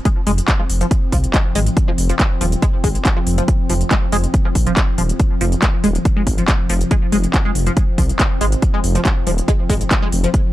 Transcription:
Already playing: ambient pad F3 C4
0.05 synth arpeggio sound G#3, kick, closed hi-hat
0.27 detuned saw bass F1, synth arpeggio sound G#3, open hi-hat
0.38 closed hi-hat
0.48 kick, clap, closed hi-hat
0.59 synth arpeggio sound F3
0.70 detuned saw bass F1, open hi-hat
0.81 synth arpeggio sound F3, closed hi-hat
0.91 kick, closed hi-hat
1.12 detuned saw bass C2, synth arpeggio sound F3, kick, open hi-hat
1.24 closed hi-hat
1.34 synth arpeggio sound G#3, kick, clap, closed hi-hat
1.55 detuned saw bass G#1, synth arpeggio sound G#3, open hi-hat
1.67 closed hi-hat
1.77 kick, closed hi-hat
1.88 synth arpeggio sound F3
1.98 detuned saw bass F1, open hi-hat
2.09 synth arpeggio sound F3, closed hi-hat
2.20 kick, clap, closed hi-hat
2.41 detuned saw bass D#1, synth arpeggio sound F3, open hi-hat
2.52 closed hi-hat
2.62 synth arpeggio sound G#3, kick, closed hi-hat
2.84 detuned saw bass G#1, synth arpeggio sound G#3, kick, open hi-hat
2.95 closed hi-hat
3.05 kick, clap, closed hi-hat
3.17 synth arpeggio sound F3
3.27 detuned saw bass F1, open hi-hat
3.38 synth arpeggio sound F3, closed hi-hat
3.48 kick, closed hi-hat
3.70 detuned saw bass F1, synth arpeggio sound F3, open hi-hat
3.81 closed hi-hat
3.91 synth arpeggio sound G#3, kick, clap, closed hi-hat
4.12 detuned saw bass F1, synth arpeggio sound G#3, open hi-hat
4.24 closed hi-hat
4.34 kick, closed hi-hat
4.45 synth arpeggio sound F3
4.55 detuned saw bass A#1, kick, open hi-hat
4.67 synth arpeggio sound F3, closed hi-hat
4.77 kick, clap, closed hi-hat
4.98 detuned saw bass D#1, synth arpeggio sound F3, open hi-hat
5.09 closed hi-hat
5.19 kick, closed hi-hat
5.41 detuned saw bass F1, synth arpeggio sound F3, open hi-hat
5.52 closed hi-hat
5.62 synth arpeggio sound G#3, kick, clap, closed hi-hat
5.84 detuned saw bass D#1, synth arpeggio sound G#3, open hi-hat
5.95 closed hi-hat
6.05 kick, closed hi-hat
6.17 synth arpeggio sound G#3
6.27 detuned saw bass G#1, kick, open hi-hat
6.38 synth arpeggio sound F3, closed hi-hat
6.48 kick, clap, closed hi-hat
6.70 detuned saw bass F1, synth arpeggio sound F3, open hi-hat
6.81 closed hi-hat
6.91 synth arpeggio sound G#3, kick, closed hi-hat
7.12 detuned saw bass F1, synth arpeggio sound G#3, open hi-hat
7.24 closed hi-hat
7.34 kick, clap, closed hi-hat
7.45 synth arpeggio sound G#3
7.55 detuned saw bass F1, open hi-hat
7.67 synth arpeggio sound F3, closed hi-hat
7.77 kick, closed hi-hat
7.98 detuned saw bass C2, synth arpeggio sound F3, kick, open hi-hat
8.09 closed hi-hat
8.20 synth arpeggio sound G#3, kick, clap, closed hi-hat
8.41 detuned saw bass G#1, synth arpeggio sound G#3, open hi-hat
8.52 closed hi-hat
8.62 kick, closed hi-hat
8.74 synth arpeggio sound G#3
8.84 detuned saw bass F1, open hi-hat
8.95 synth arpeggio sound F3, closed hi-hat
9.05 kick, clap, closed hi-hat
9.27 detuned saw bass D#1, synth arpeggio sound F3, open hi-hat
9.38 closed hi-hat
9.48 synth arpeggio sound G#3, kick, closed hi-hat
9.70 detuned saw bass G#1, synth arpeggio sound G#3, kick, open hi-hat
9.81 closed hi-hat
9.91 kick, clap, closed hi-hat
10.02 synth arpeggio sound G#3
10.12 detuned saw bass F1, open hi-hat
10.24 synth arpeggio sound F3, closed hi-hat
10.34 kick, closed hi-hat

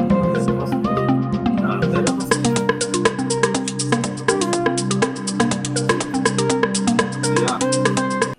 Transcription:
Already playing: analog synth pad C3 G3 F4
0.10 synth arpeggio sound G3, analog synth lead C5, high conga, low conga, cabasa
0.23 analog synth lead C5, low conga, cabasa
0.35 synth arpeggio sound A#4, cabasa
0.48 synth arpeggio sound F4, high conga, cabasa
0.60 cabasa
0.72 synth arpeggio sound C4, cabasa
0.84 analog synth lead D#5, high conga, cabasa
0.97 synth arpeggio sound G4, analog synth lead D#5, cabasa
1.09 synth arpeggio sound C4, cabasa
1.22 cabasa
1.32 high conga, cabasa
1.46 synth arpeggio sound A#3, cabasa
1.58 synth arpeggio sound G3, cabasa
1.71 cabasa
1.82 synth arpeggio sound A#4, low conga, cabasa
1.96 synth arpeggio sound F4, cabasa
2.07 analog synth pad C3 G3 D4, synth arpeggio sound C4, kick, closed hi-hat, cabasa
2.20 cabasa
2.31 cross-stick, cabasa
2.44 synth arpeggio sound A#3, analog synth lead A#4, closed hi-hat, cabasa
2.56 synth arpeggio sound G3, kick, closed hi-hat, cabasa
2.69 cross-stick
2.81 synth arpeggio sound A#4, closed hi-hat, cabasa
2.94 synth arpeggio sound F4, closed hi-hat, cabasa
3.05 kick, cross-stick, closed hi-hat, cabasa
3.19 synth arpeggio sound C4, cabasa
3.30 analog synth lead A#4, cabasa
3.43 synth arpeggio sound G4, analog synth lead A#4, cross-stick, closed hi-hat, cabasa
3.55 synth arpeggio sound C4, kick, closed hi-hat, cabasa
3.68 closed hi-hat
3.80 cabasa
3.92 synth arpeggio sound A#3, cross-stick, closed hi-hat, cabasa
4.04 synth arpeggio sound G3, kick, closed hi-hat, cabasa
4.17 cabasa
4.28 analog synth lead G4, synth arpeggio sound A#4, cross-stick, cabasa
4.41 analog synth lead F4, synth arpeggio sound F4, closed hi-hat, cabasa
4.53 kick, closed hi-hat, cabasa
4.66 synth arpeggio sound C4, cross-stick
4.78 closed hi-hat, cabasa
4.91 synth arpeggio sound G4, closed hi-hat, cabasa
5.02 synth arpeggio sound C4, kick, cross-stick, closed hi-hat, cabasa
5.16 cabasa
5.27 cabasa
5.40 synth arpeggio sound A#3, cross-stick, closed hi-hat, cabasa
5.51 synth arpeggio sound G3, kick, closed hi-hat, cabasa
5.65 closed hi-hat
5.76 synth arpeggio sound A#4, cabasa
5.89 synth arpeggio sound F4, cross-stick, closed hi-hat, cabasa
6.00 kick, closed hi-hat, cabasa
6.14 synth arpeggio sound C4, cabasa
6.26 cross-stick, cabasa
6.38 synth arpeggio sound G4, analog synth lead A#4, closed hi-hat, cabasa
6.50 synth arpeggio sound C4, kick, closed hi-hat, cabasa
6.63 cross-stick
6.75 closed hi-hat, cabasa
6.87 synth arpeggio sound A#3, closed hi-hat, cabasa
6.99 synth arpeggio sound G3, kick, cross-stick, closed hi-hat, cabasa
7.12 cabasa
7.23 synth arpeggio sound A#4, analog synth lead A#4, cabasa
7.36 synth arpeggio sound F4, analog synth lead A#4, cross-stick, closed hi-hat, cabasa
7.48 kick, closed hi-hat, cabasa
7.61 synth arpeggio sound C4, analog synth lead C5, closed hi-hat
7.73 cabasa
7.85 synth arpeggio sound G4, cross-stick, closed hi-hat, cabasa
7.97 synth arpeggio sound C4, analog synth lead C5, kick, closed hi-hat, cabasa
8.10 analog synth lead C5, cabasa
8.22 cross-stick, cabasa

